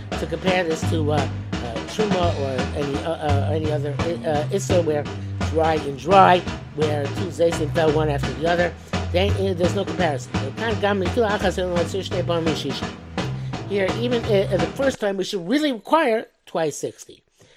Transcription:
0.12 upright bass D2, brush sweep, kick, snare
0.47 kick, snare, hi-hat pedal
0.70 snare
0.82 upright bass G1, brush sweep, kick, snare
1.17 kick, snare, hi-hat pedal
1.53 upright bass D2, brush sweep, kick, snare
1.64 snare
1.76 snare
1.87 hi-hat pedal
1.99 snare
2.11 snare
2.23 upright bass G2, brush sweep, kick, snare, crash
2.58 upright bass E2, kick, snare, hi-hat pedal
2.81 muted upright bass stroke, snare
2.94 upright bass F2, brush sweep, kick, snare
3.29 upright bass G2, kick, snare, hi-hat pedal
3.64 upright bass C3, brush sweep, kick, snare
3.99 upright bass A#2, kick, snare, hi-hat pedal
4.34 upright bass C3, brush sweep, kick, snare
4.70 upright bass A2, kick, snare, hi-hat pedal
5.05 upright bass G2, brush sweep, kick, snare
5.40 upright bass F2, kick, snare, hi-hat pedal
5.63 snare
5.76 upright bass D2, brush sweep, kick, snare
6.11 upright bass B1, kick, snare, hi-hat pedal
6.34 snare
6.46 upright bass D2, brush sweep, kick, snare
6.82 upright bass A1, kick, snare, hi-hat pedal
7.05 snare
7.17 upright bass G1, brush sweep, kick, snare
7.52 upright bass B1, kick, snare, hi-hat pedal
7.75 muted upright bass stroke, snare
7.87 upright bass C2, brush sweep, kick, snare
8.23 upright bass D2, kick, snare, hi-hat pedal
8.46 snare
8.58 upright bass E2, brush sweep, kick, snare
8.93 upright bass F2, kick, snare, hi-hat pedal
9.28 upright bass G2, brush sweep, kick, snare
9.63 upright bass A2, kick, snare, hi-hat pedal
9.87 muted upright bass stroke, snare
9.99 upright bass B2, brush sweep, kick, snare
10.34 upright bass A2, kick, snare, hi-hat pedal
10.57 snare
10.70 upright bass G2, brush sweep, kick, snare
11.05 upright bass F2, kick, snare, hi-hat pedal
11.29 snare
11.40 upright bass D2, brush sweep, kick, snare
11.76 upright bass G1, kick, snare, hi-hat pedal
12.11 upright bass B1, brush sweep, kick, snare
12.46 upright bass D2, kick, snare, hi-hat pedal
12.70 snare
12.82 upright bass E2, brush sweep, kick, snare
13.17 upright bass C2, kick, snare, hi-hat pedal
13.53 upright bass A1, brush sweep, kick, snare
13.88 upright bass B1, kick, snare, hi-hat pedal
14.11 snare
14.23 upright bass C2, brush sweep, kick, snare
14.59 upright bass E2, kick, snare, hi-hat pedal
14.82 snare

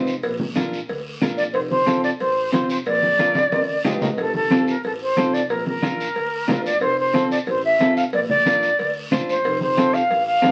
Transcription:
Already playing: upright bass F1, clean electric guitar C4 F4 C5
0.07 short guiro
0.23 upright bass A#1, cowbell, long guiro
0.39 high conga, low conga
0.56 clean electric guitar D4 F4 A#4, cowbell, high conga, short guiro
0.73 short guiro
0.89 upright bass D2, cowbell, long guiro
1.22 upright bass A#1, clean electric guitar D4 F4 A#4, cowbell, high conga, low conga, short guiro
1.37 flute D5, short guiro
1.53 upright bass F1, flute C5, cowbell, long guiro
1.70 flute C5, high conga
1.86 clean electric guitar C4 F4 A4, cowbell, high conga, short guiro
2.04 flute D5, short guiro
2.20 upright bass A1, flute C5, cowbell, long guiro
2.52 upright bass F1, clean electric guitar C4 F4 C5, flute C5, cowbell, high conga, short guiro
2.69 flute C5, short guiro
2.85 upright bass A#1, flute D5, cowbell, long guiro
3.03 high conga
3.19 clean electric guitar D4 F4 A#4, cowbell, high conga, short guiro
3.35 high conga, short guiro
3.52 upright bass D2, cowbell, high conga, high timbale, long guiro
3.85 upright bass A#1, clean electric guitar D4 F4 G4, cowbell, low conga, low timbale, short guiro
4.02 flute A#4, low conga, low timbale, short guiro
4.17 upright bass F1, flute A4, cowbell, long guiro
4.34 flute A4, high conga
4.50 clean electric guitar C4 F4 A4, cowbell, high conga, short guiro
4.68 flute A#4, short guiro
4.84 upright bass A1, flute A4, cowbell, long guiro
5.02 flute C5
5.17 upright bass F1, clean electric guitar C4 F4 A4, cowbell, high conga, short guiro
5.34 flute D5, short guiro
5.49 upright bass A#1, flute A#4, cowbell, long guiro
5.66 flute A#4, high conga
5.82 clean electric guitar D4 F4 A#4, cowbell, high conga, short guiro
6.00 short guiro
6.15 upright bass D2, cowbell, long guiro
6.48 upright bass A#1, clean electric guitar D4 F4 A#4, cowbell, high conga, low conga, low timbale, short guiro
6.65 flute D5, short guiro
6.81 upright bass F1, flute C5, cowbell, long guiro
7.00 flute C5
7.14 clean electric guitar C4 F4 A4, cowbell, high conga, short guiro
7.31 flute D5, short guiro
7.47 upright bass A1, flute C5, cowbell, long guiro
7.65 flute E5
7.79 upright bass F1, clean electric guitar C4 F4 A4, cowbell, high conga, short guiro
7.97 flute F5, short guiro
8.13 upright bass A#1, flute D5, cowbell, long guiro
8.29 flute D5, low conga
8.46 clean electric guitar D4 F4 A#4, cowbell, high conga, short guiro
8.63 short guiro
8.79 upright bass D2, cowbell, long guiro
9.11 upright bass A#1, clean electric guitar D4 F4 C5, cowbell, high conga, low conga, short guiro
9.29 flute C5, short guiro
9.44 upright bass F1, cowbell, long guiro
9.61 flute C5, high conga
9.77 clean electric guitar C4 F4 A4, cowbell, high conga, short guiro
9.94 flute F5, short guiro
10.10 upright bass A1, cowbell, long guiro
10.27 flute F5
10.42 upright bass F1, clean electric guitar C4 F4 A4, cowbell, high conga, low timbale, short guiro

